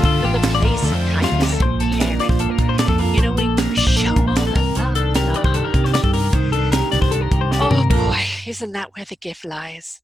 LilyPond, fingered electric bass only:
\new Staff \with { instrumentName = "Fingered electric bass" } { \clef bass \time 4/4 \key bes \major \tempo 4 = 152 d8 a,,4. d,16 f,4 d,8. | bes,,4.~ bes,,16 bes,,8 r16 bes,8. f,8. | bes,,4. bes,,16 bes,,8. bes,,4 c,8 | c,4.~ c,16 c,8 r16 c8. g,8. |
c,4. c,16 c,8. c,4 c8 | bes,,8 r2. r8 | }